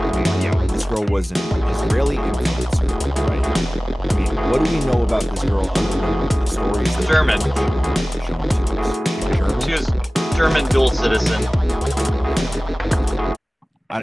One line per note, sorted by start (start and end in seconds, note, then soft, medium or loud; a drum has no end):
0.00 0.11 F#1 medium
0.00 0.64 A3 medium
0.00 0.64 E4 medium
0.00 0.64 F#4 medium
0.00 0.64 G#4 loud
0.13 0.23 B1 medium
0.13 closed hi-hat soft
0.25 0.66 F#2 medium
0.25 snare loud
0.25 closed hi-hat medium
0.41 closed hi-hat soft
0.53 kick loud
0.68 0.93 F#1 medium
0.68 0.79 A3 medium
0.68 0.79 E4 medium
0.68 0.79 F#4 medium
0.68 0.79 A4 medium
0.68 closed hi-hat soft
0.80 closed hi-hat medium
0.96 closed hi-hat medium
1.08 kick medium
1.24 closed hi-hat soft
1.35 1.60 A3 medium
1.35 1.60 E4 medium
1.35 1.60 F#4 medium
1.35 1.60 G#4 medium
1.35 snare loud
1.35 closed hi-hat medium
1.51 1.88 A1 medium
1.51 kick medium
1.63 1.84 A3 medium
1.63 1.84 E4 medium
1.63 1.84 F#4 medium
1.63 1.84 G#4 medium
1.79 closed hi-hat soft
1.90 2.03 F#1 medium
1.90 2.05 A3 medium
1.90 2.05 E4 medium
1.90 2.05 F#4 medium
1.90 2.05 G#4 medium
1.90 kick loud
1.90 closed hi-hat medium
2.06 2.31 F#1 loud
2.06 closed hi-hat soft
2.18 2.33 A3 medium
2.18 2.33 E4 medium
2.18 2.33 F#4 medium
2.18 2.32 G#4 medium
2.33 2.71 B1 medium
2.33 closed hi-hat soft
2.45 snare loud
2.45 closed hi-hat medium
2.61 closed hi-hat soft
2.73 2.98 E1 medium
2.73 kick loud
2.88 2.99 A3 medium
2.88 2.99 E4 medium
2.88 2.99 F#4 medium
2.88 2.99 G#4 loud
2.88 closed hi-hat soft
3.00 3.54 C#2 medium
3.00 closed hi-hat medium
3.16 3.40 A3 medium
3.16 3.40 E4 medium
3.16 3.40 F#4 medium
3.16 3.40 G#4 loud
3.16 snare soft
3.16 closed hi-hat medium
3.28 kick medium
3.43 3.54 A3 medium
3.43 3.54 E4 medium
3.43 3.54 F#4 medium
3.43 3.54 G#4 loud
3.43 closed hi-hat soft
3.55 3.96 E1 medium
3.55 snare loud
3.55 closed hi-hat medium
3.99 4.51 F#1 loud
4.10 4.32 A3 medium
4.10 4.32 E4 medium
4.10 4.32 F#4 medium
4.10 4.32 G#4 medium
4.10 kick loud
4.10 closed hi-hat medium
4.26 closed hi-hat soft
4.38 5.05 A3 medium
4.38 5.05 E4 medium
4.38 5.05 F#4 medium
4.38 5.05 G#4 loud
4.54 5.34 E1 medium
4.54 closed hi-hat soft
4.65 snare loud
4.81 closed hi-hat soft
4.93 kick medium
5.09 5.19 A3 medium
5.09 5.19 E4 medium
5.09 5.20 F#4 medium
5.09 5.19 A4 medium
5.09 closed hi-hat soft
5.20 closed hi-hat medium
5.36 5.74 F#1 loud
5.36 closed hi-hat soft
5.48 kick medium
5.64 closed hi-hat soft
5.75 6.29 F#1 medium
5.75 6.00 A3 medium
5.75 6.00 E4 medium
5.75 6.00 F#4 medium
5.75 6.00 G#4 medium
5.75 snare loud
5.75 closed hi-hat medium
5.91 closed hi-hat soft
6.03 6.25 A3 medium
6.03 6.25 E4 medium
6.03 6.24 F#4 medium
6.03 6.25 G#4 medium
6.30 6.44 F#1 medium
6.30 6.45 A3 medium
6.30 6.45 E4 medium
6.30 6.45 F#4 medium
6.30 6.45 G#4 medium
6.30 kick loud
6.30 closed hi-hat medium
6.46 6.71 F#1 medium
6.46 closed hi-hat soft
6.57 6.73 A3 medium
6.57 6.73 E4 medium
6.57 6.73 F#4 medium
6.57 6.73 G#4 medium
6.74 7.11 B1 medium
6.74 closed hi-hat soft
6.85 snare loud
6.85 closed hi-hat medium
7.02 closed hi-hat medium
7.13 7.39 E1 loud
7.13 kick loud
7.28 7.40 A3 medium
7.28 7.40 E4 medium
7.28 7.40 F#4 medium
7.28 7.40 G#4 medium
7.28 closed hi-hat soft
7.32 closed hi-hat soft
7.37 closed hi-hat soft
7.40 7.94 C#2 loud
7.40 closed hi-hat medium
7.56 7.80 A3 medium
7.56 7.80 E4 medium
7.56 7.80 F#4 medium
7.56 7.80 G#4 loud
7.56 snare soft
7.56 closed hi-hat soft
7.68 kick medium
7.83 7.95 A3 medium
7.83 7.95 E4 medium
7.83 7.95 F#4 medium
7.83 7.95 G#4 loud
7.83 closed hi-hat soft
7.96 8.36 E1 medium
7.96 snare loud
7.96 closed hi-hat medium
8.12 closed hi-hat soft
8.39 8.92 F#1 loud
8.50 8.72 A3 medium
8.50 8.72 E4 medium
8.50 8.72 F#4 medium
8.50 8.72 G#4 medium
8.50 kick loud
8.50 closed hi-hat medium
8.67 closed hi-hat medium
8.78 9.45 A3 medium
8.78 9.45 E4 medium
8.78 9.45 F#4 medium
8.78 9.45 G#4 loud
8.94 closed hi-hat soft
9.06 snare loud
9.06 closed hi-hat medium
9.22 9.59 F#1 loud
9.22 closed hi-hat medium
9.33 kick medium
9.49 9.60 A3 medium
9.49 9.60 E4 medium
9.49 9.60 F#4 medium
9.49 9.60 A4 medium
9.49 closed hi-hat soft
9.61 10.02 E1 medium
9.61 closed hi-hat medium
9.77 closed hi-hat medium
9.88 kick medium
10.04 closed hi-hat soft
10.15 10.37 A3 medium
10.15 10.37 E4 medium
10.15 10.37 F#4 medium
10.15 10.37 G#4 loud
10.15 snare loud
10.15 closed hi-hat medium
10.32 10.69 F#1 loud
10.32 kick medium
10.32 snare soft
10.32 closed hi-hat medium
10.43 10.58 A3 loud
10.43 10.58 E4 medium
10.43 10.58 F#4 medium
10.43 10.58 B4 loud
10.43 snare soft
10.49 snare soft
10.51 snare medium
10.51 snare soft
10.59 closed hi-hat soft
10.65 closed hi-hat soft
10.70 10.84 F#1 medium
10.70 10.85 A3 medium
10.70 10.85 E4 medium
10.70 10.85 F#4 medium
10.70 10.86 G#4 medium
10.70 kick loud
10.70 closed hi-hat medium
10.79 closed hi-hat soft
10.87 11.12 F#1 loud
10.87 closed hi-hat medium
10.98 11.13 A3 medium
10.98 11.13 E4 medium
10.98 11.13 F#4 medium
10.98 11.13 G#4 medium
11.14 11.52 B1 medium
11.14 closed hi-hat soft
11.26 snare loud
11.26 closed hi-hat medium
11.42 closed hi-hat medium
11.53 11.79 E1 medium
11.53 kick loud
11.69 11.80 A3 medium
11.69 11.80 E4 medium
11.69 11.80 F#4 medium
11.69 11.80 G#4 loud
11.69 closed hi-hat soft
11.81 12.34 C#2 loud
11.81 closed hi-hat soft
11.86 closed hi-hat soft
11.90 closed hi-hat soft
11.97 12.21 A3 loud
11.97 12.20 E4 medium
11.97 12.21 F#4 medium
11.97 12.21 G#4 loud
11.97 snare soft
11.97 closed hi-hat medium
12.00 closed hi-hat medium
12.05 kick medium
12.05 closed hi-hat medium
12.24 12.35 A3 medium
12.24 12.35 E4 medium
12.24 12.35 F#4 medium
12.24 12.35 G#4 loud
12.36 12.77 E1 medium
12.36 snare loud
12.36 closed hi-hat medium
12.52 closed hi-hat medium
12.80 13.32 F#1 loud
12.91 13.13 A3 medium
12.91 13.13 E4 medium
12.91 13.13 F#4 medium
12.91 13.13 G#4 medium
12.91 kick loud
12.91 closed hi-hat medium
13.07 closed hi-hat medium
13.19 13.37 A3 medium
13.19 13.37 E4 medium
13.19 13.37 F#4 medium
13.19 13.37 G#4 loud